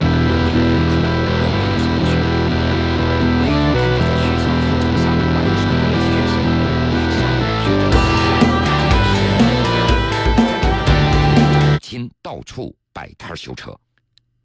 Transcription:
<<
  \new Staff \with { instrumentName = "Lead electric guitar" } { \time 4/4 \key e \minor \tempo 4 = 122 r1 | r1 | r1 | r1 |
g'2 b'8 a'4 b'8~ | b'8 a'8 a'8 g'2 r8 | }
  \new Staff \with { instrumentName = "Transistor combo organ" } { \time 4/4 \key e \minor <e' g' b'>4 <e' g' b'>4 <e' g' b'>4 <e' g' b'>4 | <e' g' b'>4 <e' g' b'>4 <e' g' b'>4 <d' a' d''>8 <fis' b' fis''>8 | <g' b' e''>4 <g' b' e''>4 <g' b' e''>4 <g' b' e''>4 | <g' b' d''>4 <g' b' e''>4 <g' b' fis''>4 <e' a' e''>8 <d' g' d''>8 |
<e' g' b'>4 <e' g' b'>4 <e' g' b'>8 <e' g' b'>8 <e' g' d''>4 | <e' g' b'>4 <e' g' b'>4 <e' g' a'>8 <e' g' b'>8 <e' g' b'>4 | }
  \new Staff \with { instrumentName = "Distorted electric guitar" } { \clef bass \time 4/4 \key e \minor <e, b, e>8 <e, b, e>8 <e, b, e>8 <e, b, e>8 <e, b, e>8 <e, b, e>8 <e, b, e>8 <e, b, e>8 | <e, b, e>8 <e, b, e>8 <e, b, e>8 <e, b, e>8 <e, b, e>8 <e, b, e>8 <d a d'>8 <b, fis b>8 | <e, b, e>8 <e, b, e>8 <e, b, e>8 <e, b, e>8 <e, b, e>8 <e, b, e>8 <e, b, e>8 <e, b, e>8 | <e, b, e>8 <e, b, e>8 <e, b, e>8 <e, b, e>8 <e, b, e>8 <e, b, e>8 <a, e a>8 <g, d g>8 |
<e, e>4 e,8 <d d'>8 <g, g>4 <b, b>8 <ais, ais>8 | r2 <d d'>2 | }
  \new Staff \with { instrumentName = "Picked electric bass" } { \clef bass \time 4/4 \key e \minor e,,4 e,,8 e,,8 e,,8 e,,8 g,,8 e,,8 | e,,4 e,,8 e,,8 e,,8 e,,8 d,8 b,,8 | e,,4 e,,8 e,,8 e,,8 e,,8 g,,8 e,,8 | e,,4 e,,8 e,,8 e,,8 b,,8 a,,8 g,,8 |
e,,4 e,,8 d,8 g,,4 b,,8 ais,,8 | r2 d,2 | }
  \new DrumStaff \with { instrumentName = "Drums" } \drummode { \time 4/4 r4 r4 r4 r4 | r4 r4 r4 r4 | r4 r4 r4 r4 | r4 r4 r4 r4 |
<cymc bd>8 cymr8 <cymr sn>8 cymr8 <bd cymr>8 cymr8 <cymr sn>8 cymr8 | <bd cymr>8 cymr16 bd16 <cymr sn>8 <bd cymr>8 <bd cymr>8 <bd cymr>8 <cymr sn>8 cymr8 | }
>>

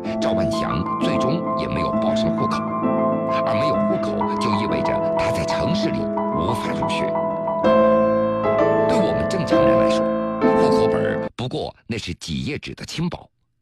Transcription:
<<
  \new Staff \with { instrumentName = "Upright piano" } { \time 6/8 \key a \minor \tempo 4. = 65 e''16 e'16 e16 c'''16 d'''16 c'''16 e''16 c'''16 e''16 c'''16 e''16 c'''16 | e''16 e'16 e16 c'''16 d'''16 c'''16 e''16 c'''16 e''16 c'''16 e''16 c'''16 | e''16 e'16 gis16 b''16 c'''16 b''16 e''16 b''16 e''16 b''16 e''16 b''16 | e''16 e'16 gis16 b''16 c'''16 b''16 e''16 b''16 e''16 b''16 e''16 b''16 |
<e' c''>4~ <e' c''>16 <gis' e''>16 <a' d''>4. | <e' c''>4. <c' a'>4. | }
  \new Staff \with { instrumentName = "Upright piano" } { \clef bass \time 6/8 \key a \minor a,4. <e a c'>4. | a,4. <e a c'>4. | gis,4. <e b>4. | gis,4. <e b>4. |
<a,, a,>4. <e a e'>4. | <a,, a,>4. <e a e'>4. | }
>>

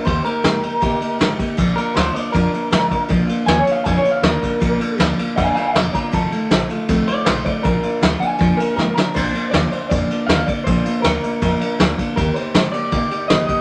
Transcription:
<<
  \new Staff \with { instrumentName = "Clean electric guitar" } { \time 4/4 \key bes \mixolydian \tempo 4 = 159 << { c''8 bes'2. r8 | r8 bes'8 c''8 d''8 bes'2 | r4 \tuplet 3/2 { aes''8 des''8 f''8 aes''8 des''8 f''8 } bes'4~ | bes'4 r4 <f'' aes''>8 <f'' aes''>8 <d'' bes''>8 <d'' bes''>8 |
a''2 r8 d''8 c''8 d''8 | bes'4 r8 aes''4. bes''8 bes''8 | r1 | r1 |
r1 | } \\ { r1 | r1 | r1 | r1 |
r1 | r2 r8 bes'8 bes'4 | c''4 d''8 c''8 d''4 f''8 d''8 | c''4 bes'2~ bes'8 r8 |
bes'8 c''4 d''4. ees''8 ees''8 | } >> }
  \new Staff \with { instrumentName = "Steel-string acoustic guitar" } { \time 4/4 \key bes \mixolydian <ees bes ees' g'>8 <bes ees' g'>8 <ees bes ees' g'>8 <bes ees' g'>8 <ees bes ees' g'>8 <bes ees' g'>8 <ees bes ees' g'>8 <bes ees' g'>8 | <bes, f bes d' f'>8 <bes d' f'>8 <f bes d' f'>8 <bes d' f'>8 <bes, f bes d' f'>8 <bes d' f'>8 <f bes d' f'>8 <bes d' f'>8 | <bes, f bes d' f'>8 <bes d' f'>8 <f bes d' f'>8 <bes d' f'>8 <bes, f bes d' f'>8 <bes d' f'>8 <f bes d' f'>8 <bes d' f'>8 | <bes, f bes d' f'>8 <bes d' f'>8 <f bes d' f'>8 <bes d' f'>8 <bes, f bes d' f'>8 <bes d' f'>8 <f bes d' f'>8 <bes d' f'>8 |
<f, c ees a ees' f'>8 <ees a ees' f'>8 <ees a ees' f'>8 <ees a ees' f'>8 <f, c ees a ees' f'>8 <ees a ees' f'>8 <ees a ees' f'>8 <ees a ees' f'>8 | <bes, f bes d' f'>8 <bes d' f'>8 <f bes d' f'>8 <bes d' f'>8 <bes, f bes d' f'>8 <bes d' f'>8 <f bes d' f'>8 <bes d' f'>8 | <bes, f bes d' f'>8 <bes d' f'>8 <f bes d' f'>8 <bes d' f'>8 <bes, f bes d' f'>8 <bes d' f'>8 <f bes d' f'>8 <bes d' f'>8 | <bes, f bes d' f'>8 <bes d' f'>8 <f bes d' f'>8 <bes d' f'>8 <bes, f bes d' f'>8 <bes d' f'>8 <f bes d' f'>8 <bes d' f'>8 |
<ees bes ees' g'>8 <bes ees' g'>8 <ees bes ees' g'>8 <bes ees' g'>8 <ees bes ees' g'>8 <bes ees' g'>8 <ees bes ees' g'>8 <bes ees' g'>8 | }
  \new Staff \with { instrumentName = "Upright bass" } { \clef bass \time 4/4 \key bes \mixolydian ees,8 r8 aes,8 r8 bes,8 r8 aes,8 r8 | bes,,8 r8 d,8 r8 f,8 r8 aes,8 r8 | bes,,8 r8 ees,8 r8 f,8 r8 ees,8 r8 | bes,,8 r8 d,8 r8 f,8 r8 e,,8 r8 |
f,,8 r8 bes,,8 r8 c,8 r8 bes,,8 r8 | bes,,8 r8 d,8 r8 f,8 r8 aes,8 r8 | bes,,8 r8 ees,8 r8 f,8 r8 ees,8 r8 | bes,,8 r8 d,8 r8 f,8 r8 d,8 r8 |
ees,8 r8 aes,8 r8 bes,8 r8 aes,,8 r8 | }
  \new DrumStaff \with { instrumentName = "Drums" } \drummode { \time 4/4 <bd cymr>8 cymr8 <cymr sn>8 cymr8 <bd cymr>8 cymr8 <cymr sn>8 <bd cymr>8 | <bd cymr>8 cymr8 <cymr sn>8 cymr8 <bd cymr>8 cymr8 <cymr sn>8 <bd cymr>8 | <bd cymr>8 cymr8 <cymr sn>8 cymr8 <bd cymr>8 cymr8 <cymr sn>8 <bd cymr>8 | <bd cymr>8 cymr8 <cymr sn>8 cymr8 <bd cymr>8 cymr8 <cymr sn>8 <bd cymr>8 |
<bd cymr>8 cymr8 <cymr sn>8 cymr8 <bd cymr>8 cymr8 <cymr sn>8 <bd cymr>8 | <bd cymr>8 cymr8 <cymr sn>8 cymr8 <bd cymr>8 cymr8 sn8 sn8 | <cymc bd>8 cymr8 <cymr sn>8 cymr8 <bd cymr>8 cymr8 <cymr sn>8 <bd cymr>8 | <bd cymr>8 cymr8 <cymr sn>8 cymr8 <bd cymr>8 cymr8 <cymr sn>8 <bd cymr>8 |
<bd cymr>8 cymr8 <cymr sn>8 cymr8 <bd cymr>8 cymr8 <cymr sn>8 <bd cymr>8 | }
>>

